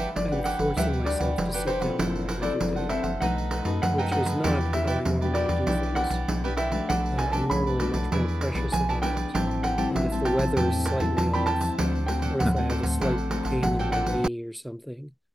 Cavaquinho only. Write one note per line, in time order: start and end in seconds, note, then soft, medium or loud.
0.32 0.44 G4 soft
0.32 0.45 B4 soft
0.32 0.45 F#5 soft
0.45 0.60 D4 medium
0.45 0.59 G4 medium
0.45 0.59 B4 medium
0.45 0.58 F#5 medium
0.59 0.75 G4 soft
0.59 0.75 B4 soft
0.59 0.74 F#5 soft
0.77 1.04 D4 medium
0.77 1.05 G4 medium
0.77 1.06 B4 medium
0.77 1.06 F#5 medium
1.06 1.21 D4 soft
1.06 1.20 G4 soft
1.06 1.19 B4 soft
1.06 1.18 F#5 soft
1.20 1.51 G4 soft
1.20 1.51 B4 soft
1.20 1.51 F#5 soft
1.54 1.63 D4 medium
1.54 1.63 G4 medium
1.54 1.63 B4 medium
1.54 1.63 F#5 medium
1.66 1.82 D4 medium
1.66 1.81 G4 medium
1.66 1.80 B4 medium
1.66 1.79 F#5 medium
1.80 1.97 G4 soft
1.80 1.97 B4 soft
1.80 1.96 F#5 soft
1.98 2.27 E4 medium
1.98 2.27 A4 medium
1.98 2.28 C5 medium
1.98 2.28 F#5 medium
2.28 2.41 E4 soft
2.28 2.41 A4 soft
2.28 2.41 C5 soft
2.28 2.41 F#5 medium
2.42 2.53 E4 medium
2.42 2.53 A4 medium
2.42 2.53 C5 medium
2.42 2.53 F#5 medium
2.76 2.88 A4 soft
2.76 2.89 C5 soft
2.76 2.89 F#5 soft
2.89 3.04 E4 medium
2.89 3.03 A4 medium
2.89 3.03 C5 medium
2.89 3.02 F#5 medium
3.03 3.20 A4 soft
3.03 3.19 C5 soft
3.03 3.19 F#5 soft
3.21 3.49 D#4 medium
3.21 3.50 A4 medium
3.21 3.50 B4 medium
3.21 3.51 D#5 medium
3.51 3.66 D#4 soft
3.51 3.65 A4 soft
3.51 3.64 B4 soft
3.51 3.63 D#5 soft
3.65 3.96 A4 soft
3.65 3.96 B4 soft
3.65 3.96 D#5 soft
3.98 4.07 D#4 medium
3.98 4.08 A4 medium
3.98 4.08 B4 medium
3.98 4.08 D#5 medium
4.11 4.27 D#4 medium
4.11 4.26 A4 medium
4.11 4.26 B4 medium
4.11 4.25 D#5 medium
4.26 4.42 A4 soft
4.26 4.42 B4 soft
4.26 4.42 D#5 soft
4.43 4.71 E4 medium
4.43 4.72 G4 medium
4.43 4.72 B4 medium
4.43 4.73 D5 medium
4.73 4.86 E4 soft
4.73 4.86 G4 soft
4.73 4.86 B4 soft
4.73 4.87 D5 medium
4.87 4.98 E4 medium
4.87 4.98 G4 medium
4.87 4.98 B4 medium
4.87 4.98 D5 medium
5.21 5.34 G4 soft
5.21 5.34 B4 soft
5.21 5.35 D5 soft
5.34 5.49 E4 medium
5.34 5.49 G4 medium
5.34 5.48 B4 medium
5.34 5.47 D5 medium
5.48 5.65 G4 soft
5.48 5.64 B4 soft
5.48 5.64 D5 soft
5.66 5.94 E4 medium
5.66 5.95 G4 medium
5.66 5.95 B4 medium
5.66 5.96 D5 medium
5.95 6.10 E4 soft
5.95 6.10 G4 soft
5.95 6.09 B4 medium
5.95 6.08 D5 medium
6.09 6.41 G4 soft
6.09 6.41 B4 soft
6.09 6.40 D5 soft
6.44 6.53 E4 medium
6.44 6.53 G4 medium
6.44 6.53 B4 medium
6.44 6.53 D5 medium
6.57 6.72 E4 medium
6.57 6.71 G4 medium
6.57 6.71 B4 medium
6.57 6.70 D5 medium
6.71 6.87 G4 soft
6.71 6.87 B4 soft
6.71 6.87 D5 soft
6.89 7.17 D4 medium
6.89 7.18 A4 medium
6.89 7.19 B4 medium
6.89 7.19 D5 medium
7.18 7.31 D4 soft
7.18 7.32 A4 soft
7.18 7.32 B4 soft
7.18 7.32 D5 soft
7.32 7.43 D4 medium
7.32 7.43 A4 medium
7.32 7.43 B4 medium
7.32 7.43 D5 medium
7.66 7.79 A4 soft
7.66 7.79 B4 soft
7.66 7.80 D5 soft
7.79 7.94 D4 medium
7.79 7.94 A4 medium
7.79 7.93 B4 medium
7.79 7.92 D5 medium
7.93 8.10 A4 soft
7.93 8.10 B4 soft
7.93 8.09 D5 soft
8.12 8.39 E4 medium
8.12 8.40 G#4 medium
8.12 8.40 B4 medium
8.12 8.41 D5 medium
8.41 8.56 E4 soft
8.41 8.55 G#4 soft
8.41 8.54 B4 medium
8.41 8.53 D5 soft
8.55 8.86 G#4 soft
8.55 8.86 B4 soft
8.55 8.86 D5 soft
8.89 8.98 E4 medium
8.89 8.98 G#4 medium
8.89 8.98 B4 medium
8.89 8.98 D5 medium
9.02 9.17 E4 medium
9.02 9.16 G#4 medium
9.02 9.15 B4 medium
9.02 9.15 D5 medium
9.16 9.32 G#4 soft
9.16 9.32 B4 soft
9.16 9.32 D5 medium
9.34 9.62 G4 medium
9.34 9.62 C5 medium
9.34 9.63 E5 medium
9.34 9.63 A5 medium
9.63 9.76 G4 soft
9.63 9.77 C5 soft
9.63 9.77 E5 soft
9.63 9.77 A5 soft
9.78 9.88 G4 medium
9.78 9.88 C5 medium
9.78 9.88 E5 medium
9.78 9.88 A5 medium
10.12 10.24 C5 soft
10.12 10.25 E5 soft
10.12 10.25 A5 soft
10.25 10.40 G4 medium
10.25 10.39 C5 medium
10.25 10.38 E5 medium
10.25 10.37 A5 medium
10.38 10.55 C5 soft
10.38 10.54 E5 soft
10.38 10.54 A5 soft
10.56 10.84 G4 medium
10.56 10.85 C5 medium
10.56 10.85 E5 medium
10.56 10.86 A5 medium
10.85 11.01 G4 soft
10.85 11.00 C5 soft
10.85 10.99 E5 soft
10.85 10.98 A5 soft
10.99 11.31 C5 soft
10.99 11.31 E5 soft
10.99 11.31 A5 soft
11.34 11.43 G4 medium
11.34 11.43 C5 medium
11.34 11.43 E5 medium
11.34 11.43 A5 medium
11.47 11.62 G4 medium
11.47 11.61 C5 medium
11.47 11.60 E5 medium
11.47 11.60 A5 medium
11.61 11.77 C5 soft
11.61 11.77 E5 soft
11.61 11.77 A5 soft
11.78 12.07 D4 medium
11.78 12.07 A4 medium
11.78 12.08 C5 medium
11.78 12.08 F#5 medium
12.08 12.21 D4 soft
12.08 12.21 A4 soft
12.08 12.21 C5 medium
12.08 12.22 F#5 soft
12.22 12.33 D4 medium
12.22 12.33 A4 medium
12.22 12.33 C5 medium
12.22 12.33 F#5 medium
12.56 12.69 A4 soft
12.56 12.69 C5 soft
12.56 12.70 F#5 soft
12.70 12.85 D4 medium
12.70 12.84 A4 medium
12.70 12.83 C5 medium
12.70 12.82 F#5 medium
12.84 13.00 A4 soft
12.84 13.00 C5 soft
12.84 12.99 F#5 soft
13.01 13.29 D4 medium
13.01 13.30 A4 medium
13.01 13.30 C5 medium
13.01 13.31 F#5 medium
13.31 13.46 D4 soft
13.31 13.45 A4 medium
13.31 13.44 C5 medium
13.31 13.43 F#5 medium
13.45 13.77 A4 soft
13.45 13.76 C5 soft
13.45 13.76 F#5 soft
13.79 13.88 D4 medium
13.79 13.88 A4 medium
13.79 13.88 C5 medium
13.79 13.89 F#5 medium
13.92 14.07 D4 medium
13.92 14.07 A4 medium
13.92 14.06 C5 medium
13.92 14.05 F#5 medium
14.06 14.23 A4 soft
14.06 14.22 C5 soft
14.06 14.22 F#5 soft
14.25 14.28 D4 medium